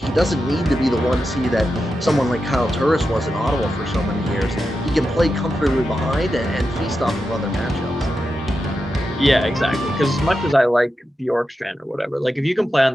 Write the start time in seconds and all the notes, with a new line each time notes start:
Already playing: G4 A#4 D5
0.02 G1 G2, floor tom, mid tom
0.18 G1 G2 G3, kick, floor tom
0.50 floor tom
0.65 D#2 D#3 D#4, kick, floor tom
0.97 floor tom
1.12 G1 G2 G3, kick, floor tom
1.44 floor tom
1.59 F1 F2 F3, kick
1.76 floor tom, mid tom
1.90 muted picked electric bass stroke, muted distorted electric guitar stroke, floor tom
2.05 G1 G2 G3, snare, mid tom
2.53 F1 F2 F3, kick, floor tom
2.69 kick, floor tom
3.00 D#2 D#3 D#4, kick, floor tom, mid tom
3.16 floor tom
3.47 G1 G2 G3, kick, floor tom
3.63 floor tom
3.94 F1 F2 F3, kick, floor tom
4.26 floor tom, mid tom
4.40 A#1 A#2 A#3, kick, floor tom
4.57 snare, mid tom
4.87 C2 C3 C4, kick
5.03 G1 G2, floor tom, mid tom
5.19 G1 G2 G3, kick, floor tom
5.51 floor tom
5.65 D#2 D#3 D#4, kick, floor tom
5.98 floor tom
6.13 G1 G2 G3, kick, floor tom
6.44 floor tom
6.60 F1 F2 F3, kick
6.76 floor tom, mid tom
6.91 muted distorted electric guitar stroke, muted picked electric bass stroke, floor tom
7.05 G1 G2 G3, snare, mid tom
7.53 F1 F2 F3, kick, floor tom
7.70 kick, floor tom
8.00 D#2 D#3 D#4, kick, floor tom, mid tom
8.17 floor tom
8.47 G1 G2 G3, kick, floor tom
8.64 floor tom
8.93 A#1 A#2 A#3, kick, floor tom
9.25 C2 C3 C4, kick, floor tom, mid tom
9.41 floor tom
9.56 D5, high tom
9.73 snare
9.87 G1 G2 G3, mid tom
10.04 C5, snare
10.18 G1 G3 A#3 F4 G4 A#4, kick, floor tom, crash
10.49 A4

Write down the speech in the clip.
He doesn't need to be the 1C that someone like Kyle Turris was in Ottawa for so many years. He can play comfortably behind and, and feast off of other matchups. Yeah, exactly. Because as much as I like Bjorkstrand or whatever, like if you can play on